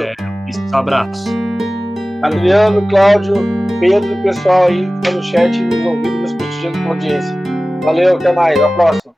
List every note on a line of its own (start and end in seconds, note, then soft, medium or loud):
0.18 2.28 G2 soft
0.54 1.61 G3 soft
0.90 1.95 G4 soft
1.26 2.32 A#3 soft
1.60 2.66 A#4 soft
1.96 3.01 G4 soft
2.31 4.32 G2 soft
2.67 3.69 G3 soft
3.02 4.01 G4 soft
3.35 4.36 A#3 soft
3.69 4.36 A#4 soft
4.02 4.36 G4 soft
4.36 6.35 D3 medium
4.68 5.70 G3 soft
5.02 6.03 G4 soft
5.37 6.39 A#3 medium
5.71 6.39 A#4 medium
6.04 6.39 G4 soft
6.39 8.52 D3 medium
6.74 7.82 F#3 soft
7.09 8.19 F#4 medium
7.45 8.56 C4 soft
7.82 8.54 C5 soft
8.20 8.57 F#4 soft
8.55 9.00 G2 soft
8.55 8.90 C5 medium
8.92 9.00 G3 soft
8.92 9.00 A#4 soft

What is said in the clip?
É, um abraço. Adriano, Cláudio, Pedro, pessoal aí que está no chat nos ouvindo, nos prestigiando com a audiência. Valeu, até mais. Até a próxima.